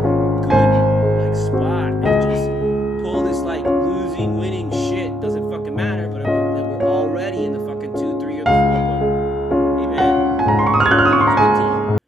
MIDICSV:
0, 0, Header, 1, 2, 480
1, 0, Start_track
1, 0, Key_signature, -5, "major"
1, 0, Tempo, 977199
1, 505, Tempo, 1050788
1, 984, Time_signature, 12, 3, 24, 8
1, 2905, Tempo, 1100917
1, 3865, Tempo, 1018676
1, 4345, Tempo, 946372
1, 5602, End_track
2, 0, Start_track
2, 0, Title_t, "Grand piano"
2, 0, Program_c, 0, 0
2, 0, Control_c, 0, 64, 127
2, 0, Note_on_c, 0, 32, 56
2, 0, Note_on_c, 0, 56, 42
2, 0, Note_on_c, 0, 73, 70
2, 0, Note_on_c, 0, 82, 91
2, 19, Note_on_c, 0, 61, 43
2, 23, Note_on_c, 0, 65, 46
2, 168, Note_off_c, 0, 56, 0
2, 240, Note_off_c, 0, 61, 0
2, 241, Note_off_c, 0, 73, 0
2, 242, Note_off_c, 0, 65, 0
2, 243, Note_off_c, 0, 32, 0
2, 246, Note_on_c, 0, 80, 76
2, 253, Note_on_c, 0, 72, 65
2, 256, Note_off_c, 0, 82, 0
2, 259, Note_on_c, 0, 32, 57
2, 272, Control_c, 0, 64, 0
2, 345, Control_c, 0, 64, 127
2, 503, Note_on_c, 0, 56, 41
2, 733, Note_on_c, 0, 60, 36
2, 737, Note_on_c, 0, 66, 40
2, 884, Note_off_c, 0, 56, 0
2, 961, Note_off_c, 0, 72, 0
2, 962, Note_off_c, 0, 60, 0
2, 963, Note_on_c, 0, 37, 45
2, 964, Note_off_c, 0, 32, 0
2, 964, Note_off_c, 0, 66, 0
2, 974, Note_on_c, 0, 75, 73
2, 977, Note_off_c, 0, 80, 0
2, 979, Note_on_c, 0, 68, 49
2, 991, Control_c, 0, 64, 0
2, 1072, Control_c, 0, 64, 127
2, 1228, Note_on_c, 0, 56, 33
2, 1468, Note_on_c, 0, 61, 34
2, 1469, Note_on_c, 0, 65, 36
2, 1613, Note_off_c, 0, 56, 0
2, 1688, Note_off_c, 0, 68, 0
2, 1690, Note_off_c, 0, 61, 0
2, 1690, Note_off_c, 0, 65, 0
2, 1702, Note_on_c, 0, 73, 52
2, 1704, Note_off_c, 0, 75, 0
2, 1707, Note_on_c, 0, 65, 39
2, 1712, Note_on_c, 0, 61, 36
2, 1931, Note_off_c, 0, 61, 0
2, 1947, Note_on_c, 0, 44, 34
2, 2185, Note_off_c, 0, 65, 0
2, 2189, Note_on_c, 0, 61, 28
2, 2192, Note_on_c, 0, 65, 34
2, 2333, Note_off_c, 0, 44, 0
2, 2400, Note_off_c, 0, 37, 0
2, 2411, Note_off_c, 0, 61, 0
2, 2412, Note_off_c, 0, 65, 0
2, 2425, Note_on_c, 0, 56, 34
2, 2666, Note_on_c, 0, 44, 32
2, 2807, Note_off_c, 0, 56, 0
2, 2889, Note_on_c, 0, 75, 63
2, 2900, Note_on_c, 0, 61, 33
2, 2902, Note_on_c, 0, 65, 36
2, 3045, Note_off_c, 0, 44, 0
2, 3119, Note_off_c, 0, 61, 0
2, 3120, Note_off_c, 0, 65, 0
2, 3125, Note_off_c, 0, 73, 0
2, 3131, Note_off_c, 0, 75, 0
2, 3131, Note_on_c, 0, 73, 53
2, 3139, Note_on_c, 0, 61, 34
2, 3141, Note_on_c, 0, 65, 37
2, 3362, Note_off_c, 0, 61, 0
2, 3363, Note_off_c, 0, 65, 0
2, 3378, Note_on_c, 0, 56, 33
2, 3628, Note_on_c, 0, 61, 30
2, 3629, Note_on_c, 0, 65, 29
2, 3771, Note_off_c, 0, 56, 0
2, 3848, Note_off_c, 0, 61, 0
2, 3848, Note_off_c, 0, 65, 0
2, 3854, Note_on_c, 0, 77, 86
2, 3861, Note_off_c, 0, 73, 0
2, 3863, Note_on_c, 0, 37, 55
2, 3874, Control_c, 0, 64, 0
2, 3969, Control_c, 0, 64, 127
2, 4112, Note_on_c, 0, 56, 47
2, 4348, Note_on_c, 0, 61, 45
2, 4351, Note_on_c, 0, 65, 48
2, 4495, Note_off_c, 0, 56, 0
2, 4571, Note_off_c, 0, 61, 0
2, 4573, Note_off_c, 0, 65, 0
2, 4584, Note_off_c, 0, 77, 0
2, 4587, Note_on_c, 0, 78, 83
2, 4599, Note_on_c, 0, 65, 49
2, 4600, Note_on_c, 0, 61, 47
2, 4796, Note_on_c, 0, 80, 65
2, 4802, Note_off_c, 0, 78, 0
2, 4811, Note_off_c, 0, 65, 0
2, 4812, Note_off_c, 0, 61, 0
2, 4830, Note_on_c, 0, 44, 46
2, 4842, Note_on_c, 0, 82, 64
2, 4859, Note_off_c, 0, 80, 0
2, 4895, Note_on_c, 0, 84, 63
2, 4901, Note_off_c, 0, 82, 0
2, 4935, Note_on_c, 0, 85, 68
2, 4945, Note_off_c, 0, 84, 0
2, 4971, Note_on_c, 0, 87, 64
2, 4980, Note_off_c, 0, 85, 0
2, 5005, Note_on_c, 0, 89, 68
2, 5011, Note_off_c, 0, 87, 0
2, 5032, Note_on_c, 0, 92, 65
2, 5042, Note_off_c, 0, 89, 0
2, 5058, Note_on_c, 0, 61, 40
2, 5060, Note_on_c, 0, 65, 42
2, 5060, Note_on_c, 0, 90, 66
2, 5070, Note_off_c, 0, 92, 0
2, 5097, Note_on_c, 0, 89, 63
2, 5099, Note_off_c, 0, 90, 0
2, 5132, Note_on_c, 0, 87, 66
2, 5135, Note_off_c, 0, 89, 0
2, 5168, Note_on_c, 0, 85, 65
2, 5172, Note_off_c, 0, 87, 0
2, 5205, Note_off_c, 0, 44, 0
2, 5209, Note_on_c, 0, 84, 60
2, 5212, Note_off_c, 0, 85, 0
2, 5243, Note_on_c, 0, 82, 63
2, 5254, Note_off_c, 0, 84, 0
2, 5279, Note_off_c, 0, 37, 0
2, 5279, Note_off_c, 0, 61, 0
2, 5280, Note_off_c, 0, 65, 0
2, 5293, Note_off_c, 0, 82, 0
2, 5293, Note_on_c, 0, 80, 88
2, 5305, Note_on_c, 0, 56, 47
2, 5553, Note_on_c, 0, 44, 44
2, 5602, Note_off_c, 0, 44, 0
2, 5602, Note_off_c, 0, 56, 0
2, 5602, Note_off_c, 0, 80, 0
2, 5602, End_track
0, 0, End_of_file